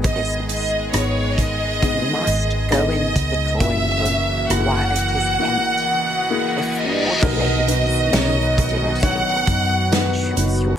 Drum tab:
CC |--------|--------|x-------|
HH |xxxxxxxx|xxxx----|-xxxxxxx|
SD |--r---r-|--r-----|--o---o-|
BD |o--oo--o|o-------|o--ooo--|